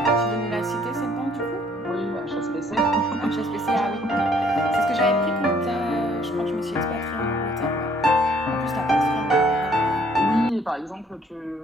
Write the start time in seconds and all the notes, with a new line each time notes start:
0.05 A#2 D5 F5 A#5
0.50 F3
0.95 D4
1.40 A#4
1.85 F4
2.31 D4
2.77 G2 D5 A#5
2.85 A5
2.93 A#5
3.22 D3
3.68 A#3 G5
4.10 G2 F5
4.19 G5
4.26 F5
4.32 G5
4.42 F5
4.49 G5
4.56 D#3 F5
4.66 G5
4.74 F5
4.99 G3 D#5
5.44 F2 F4 D5
5.88 D3
6.32 F3
6.75 D#2
7.19 A#2
7.62 D#3
8.04 D#2 C5 A5
8.46 C3
8.89 D3 G5
9.30 D2 A4 F#5
9.72 A2 A5
10.15 D3 A5